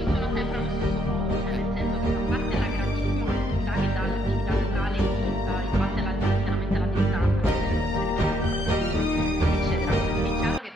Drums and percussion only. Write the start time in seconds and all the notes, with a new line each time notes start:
0.07 taiko
0.81 taiko
1.06 taiko low-mid
2.04 taiko
2.29 taiko low-mid
2.53 taiko
3.28 taiko
3.52 taiko low-mid
4.50 taiko
4.75 taiko low-mid
4.99 taiko
5.73 taiko
5.97 taiko low-mid
6.71 taiko high
6.96 taiko high
7.20 taiko low
7.44 taiko
8.19 taiko
8.44 taiko low-mid
9.42 taiko
9.67 taiko low-mid
9.91 taiko